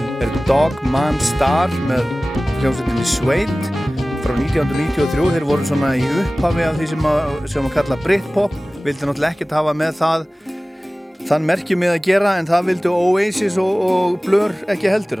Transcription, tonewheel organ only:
0, 0, Header, 1, 2, 480
1, 0, Start_track
1, 0, Tempo, 503778
1, 440, Time_signature, 4, 2, 24, 8
1, 11657, End_track
2, 0, Start_track
2, 0, Title_t, "Tonewheel organ"
2, 0, Program_c, 0, 16
2, 0, Note_on_c, 0, 60, 91
2, 0, Note_on_c, 0, 61, 84
2, 0, Note_on_c, 0, 68, 101
2, 399, Note_off_c, 0, 60, 0
2, 407, Note_off_c, 0, 61, 0
2, 410, Note_off_c, 0, 68, 0
2, 1758, Note_on_c, 0, 61, 90
2, 1774, Note_on_c, 0, 68, 108
2, 1816, Note_off_c, 0, 61, 0
2, 1823, Note_off_c, 0, 68, 0
2, 1865, Note_on_c, 0, 60, 84
2, 1880, Note_on_c, 0, 61, 74
2, 1884, Note_on_c, 0, 68, 90
2, 2098, Note_off_c, 0, 60, 0
2, 2105, Note_off_c, 0, 61, 0
2, 2107, Note_off_c, 0, 68, 0
2, 2345, Note_on_c, 0, 58, 85
2, 2348, Note_on_c, 0, 63, 81
2, 2364, Note_on_c, 0, 67, 98
2, 2472, Note_off_c, 0, 58, 0
2, 2474, Note_off_c, 0, 63, 0
2, 2482, Note_off_c, 0, 67, 0
2, 2576, Note_on_c, 0, 58, 80
2, 2587, Note_on_c, 0, 63, 79
2, 2599, Note_on_c, 0, 67, 98
2, 2708, Note_off_c, 0, 58, 0
2, 2713, Note_off_c, 0, 63, 0
2, 2719, Note_off_c, 0, 67, 0
2, 2818, Note_on_c, 0, 58, 75
2, 2831, Note_on_c, 0, 63, 70
2, 2837, Note_on_c, 0, 67, 85
2, 3112, Note_off_c, 0, 58, 0
2, 3118, Note_off_c, 0, 63, 0
2, 3121, Note_off_c, 0, 67, 0
2, 3436, Note_on_c, 0, 63, 86
2, 3447, Note_on_c, 0, 67, 100
2, 3494, Note_off_c, 0, 63, 0
2, 3500, Note_off_c, 0, 67, 0
2, 3545, Note_on_c, 0, 58, 74
2, 3556, Note_on_c, 0, 63, 63
2, 3565, Note_on_c, 0, 67, 84
2, 3672, Note_off_c, 0, 58, 0
2, 3678, Note_off_c, 0, 63, 0
2, 3682, Note_off_c, 0, 67, 0
2, 3780, Note_on_c, 0, 58, 90
2, 3789, Note_on_c, 0, 63, 86
2, 3796, Note_on_c, 0, 67, 103
2, 4240, Note_off_c, 0, 58, 0
2, 4244, Note_off_c, 0, 63, 0
2, 4248, Note_off_c, 0, 67, 0
2, 5592, Note_on_c, 0, 63, 88
2, 5609, Note_on_c, 0, 67, 97
2, 5651, Note_off_c, 0, 63, 0
2, 5660, Note_off_c, 0, 67, 0
2, 5700, Note_on_c, 0, 58, 76
2, 5709, Note_on_c, 0, 63, 68
2, 5723, Note_on_c, 0, 67, 86
2, 5934, Note_off_c, 0, 58, 0
2, 5939, Note_off_c, 0, 63, 0
2, 5946, Note_off_c, 0, 67, 0
2, 6321, Note_on_c, 0, 60, 70
2, 6331, Note_on_c, 0, 61, 62
2, 6335, Note_on_c, 0, 68, 76
2, 6546, Note_off_c, 0, 60, 0
2, 6551, Note_off_c, 0, 61, 0
2, 6554, Note_off_c, 0, 68, 0
2, 6797, Note_on_c, 0, 60, 88
2, 6807, Note_on_c, 0, 61, 73
2, 6818, Note_on_c, 0, 68, 92
2, 7024, Note_off_c, 0, 60, 0
2, 7029, Note_off_c, 0, 61, 0
2, 7035, Note_off_c, 0, 68, 0
2, 7275, Note_on_c, 0, 60, 69
2, 7289, Note_on_c, 0, 61, 60
2, 7293, Note_on_c, 0, 68, 80
2, 7504, Note_off_c, 0, 60, 0
2, 7511, Note_off_c, 0, 61, 0
2, 7512, Note_off_c, 0, 68, 0
2, 7761, Note_on_c, 0, 60, 83
2, 7769, Note_on_c, 0, 61, 79
2, 7774, Note_on_c, 0, 68, 92
2, 7987, Note_off_c, 0, 60, 0
2, 7991, Note_off_c, 0, 61, 0
2, 7993, Note_off_c, 0, 68, 0
2, 8236, Note_on_c, 0, 60, 72
2, 8245, Note_on_c, 0, 61, 61
2, 8255, Note_on_c, 0, 68, 76
2, 8464, Note_off_c, 0, 60, 0
2, 8469, Note_off_c, 0, 61, 0
2, 8474, Note_off_c, 0, 68, 0
2, 8719, Note_on_c, 0, 60, 104
2, 8733, Note_on_c, 0, 61, 86
2, 8743, Note_on_c, 0, 68, 109
2, 8946, Note_off_c, 0, 60, 0
2, 8953, Note_off_c, 0, 61, 0
2, 8958, Note_off_c, 0, 68, 0
2, 9203, Note_on_c, 0, 60, 76
2, 9212, Note_on_c, 0, 61, 75
2, 9217, Note_on_c, 0, 68, 92
2, 9428, Note_off_c, 0, 60, 0
2, 9433, Note_off_c, 0, 61, 0
2, 9435, Note_off_c, 0, 68, 0
2, 9680, Note_on_c, 0, 60, 101
2, 9686, Note_on_c, 0, 61, 85
2, 9702, Note_on_c, 0, 68, 102
2, 9907, Note_off_c, 0, 60, 0
2, 9910, Note_off_c, 0, 61, 0
2, 9918, Note_off_c, 0, 68, 0
2, 11657, End_track
0, 0, End_of_file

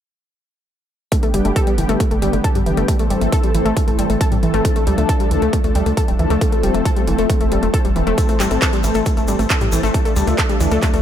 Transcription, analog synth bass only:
0, 0, Header, 1, 2, 480
1, 0, Start_track
1, 0, Key_signature, 0, "minor"
1, 0, Tempo, 441176
1, 1217, Time_signature, 4, 2, 24, 8
1, 11983, End_track
2, 0, Start_track
2, 0, Title_t, "Analog synth bass"
2, 0, Program_c, 0, 38
2, 1457, Note_on_c, 0, 31, 91
2, 1536, Note_off_c, 0, 31, 0
2, 1577, Note_on_c, 0, 31, 79
2, 1656, Note_off_c, 0, 31, 0
2, 1937, Note_on_c, 0, 31, 92
2, 2016, Note_off_c, 0, 31, 0
2, 2058, Note_on_c, 0, 31, 76
2, 2136, Note_off_c, 0, 31, 0
2, 2297, Note_on_c, 0, 31, 78
2, 2376, Note_off_c, 0, 31, 0
2, 2417, Note_on_c, 0, 31, 91
2, 2496, Note_off_c, 0, 31, 0
2, 2537, Note_on_c, 0, 31, 81
2, 2616, Note_off_c, 0, 31, 0
2, 2778, Note_on_c, 0, 43, 74
2, 2857, Note_off_c, 0, 43, 0
2, 2897, Note_on_c, 0, 31, 77
2, 2976, Note_off_c, 0, 31, 0
2, 3017, Note_on_c, 0, 31, 81
2, 3096, Note_off_c, 0, 31, 0
2, 3377, Note_on_c, 0, 33, 89
2, 3456, Note_off_c, 0, 33, 0
2, 3497, Note_on_c, 0, 33, 81
2, 3576, Note_off_c, 0, 33, 0
2, 3858, Note_on_c, 0, 33, 92
2, 3936, Note_off_c, 0, 33, 0
2, 3978, Note_on_c, 0, 33, 75
2, 4056, Note_off_c, 0, 33, 0
2, 4218, Note_on_c, 0, 33, 75
2, 4296, Note_off_c, 0, 33, 0
2, 4337, Note_on_c, 0, 33, 90
2, 4416, Note_off_c, 0, 33, 0
2, 4458, Note_on_c, 0, 33, 80
2, 4536, Note_off_c, 0, 33, 0
2, 4698, Note_on_c, 0, 45, 70
2, 4776, Note_off_c, 0, 45, 0
2, 4818, Note_on_c, 0, 33, 83
2, 4896, Note_off_c, 0, 33, 0
2, 4938, Note_on_c, 0, 33, 84
2, 5017, Note_off_c, 0, 33, 0
2, 5298, Note_on_c, 0, 38, 90
2, 5377, Note_off_c, 0, 38, 0
2, 5418, Note_on_c, 0, 38, 79
2, 5497, Note_off_c, 0, 38, 0
2, 5778, Note_on_c, 0, 38, 91
2, 5856, Note_off_c, 0, 38, 0
2, 5898, Note_on_c, 0, 38, 76
2, 5976, Note_off_c, 0, 38, 0
2, 6137, Note_on_c, 0, 38, 80
2, 6216, Note_off_c, 0, 38, 0
2, 6257, Note_on_c, 0, 38, 93
2, 6336, Note_off_c, 0, 38, 0
2, 6377, Note_on_c, 0, 38, 78
2, 6456, Note_off_c, 0, 38, 0
2, 6617, Note_on_c, 0, 26, 72
2, 6696, Note_off_c, 0, 26, 0
2, 6738, Note_on_c, 0, 38, 84
2, 6816, Note_off_c, 0, 38, 0
2, 6858, Note_on_c, 0, 38, 82
2, 6936, Note_off_c, 0, 38, 0
2, 7218, Note_on_c, 0, 29, 90
2, 7296, Note_off_c, 0, 29, 0
2, 7338, Note_on_c, 0, 29, 83
2, 7416, Note_off_c, 0, 29, 0
2, 7698, Note_on_c, 0, 29, 90
2, 7776, Note_off_c, 0, 29, 0
2, 7818, Note_on_c, 0, 29, 71
2, 7896, Note_off_c, 0, 29, 0
2, 8058, Note_on_c, 0, 29, 74
2, 8136, Note_off_c, 0, 29, 0
2, 8178, Note_on_c, 0, 29, 87
2, 8256, Note_off_c, 0, 29, 0
2, 8298, Note_on_c, 0, 29, 82
2, 8376, Note_off_c, 0, 29, 0
2, 8538, Note_on_c, 0, 29, 73
2, 8616, Note_off_c, 0, 29, 0
2, 8658, Note_on_c, 0, 29, 85
2, 8737, Note_off_c, 0, 29, 0
2, 8778, Note_on_c, 0, 29, 81
2, 8857, Note_off_c, 0, 29, 0
2, 9139, Note_on_c, 0, 33, 91
2, 9217, Note_off_c, 0, 33, 0
2, 9258, Note_on_c, 0, 33, 81
2, 9337, Note_off_c, 0, 33, 0
2, 9618, Note_on_c, 0, 33, 93
2, 9696, Note_off_c, 0, 33, 0
2, 9738, Note_on_c, 0, 33, 73
2, 9816, Note_off_c, 0, 33, 0
2, 9978, Note_on_c, 0, 33, 76
2, 10057, Note_off_c, 0, 33, 0
2, 10098, Note_on_c, 0, 33, 89
2, 10176, Note_off_c, 0, 33, 0
2, 10218, Note_on_c, 0, 33, 80
2, 10296, Note_off_c, 0, 33, 0
2, 10458, Note_on_c, 0, 45, 70
2, 10537, Note_off_c, 0, 45, 0
2, 10578, Note_on_c, 0, 33, 88
2, 10656, Note_off_c, 0, 33, 0
2, 10698, Note_on_c, 0, 33, 78
2, 10776, Note_off_c, 0, 33, 0
2, 11058, Note_on_c, 0, 38, 95
2, 11136, Note_off_c, 0, 38, 0
2, 11178, Note_on_c, 0, 38, 82
2, 11256, Note_off_c, 0, 38, 0
2, 11538, Note_on_c, 0, 38, 93
2, 11616, Note_off_c, 0, 38, 0
2, 11658, Note_on_c, 0, 38, 77
2, 11736, Note_off_c, 0, 38, 0
2, 11898, Note_on_c, 0, 38, 78
2, 11976, Note_off_c, 0, 38, 0
2, 11983, End_track
0, 0, End_of_file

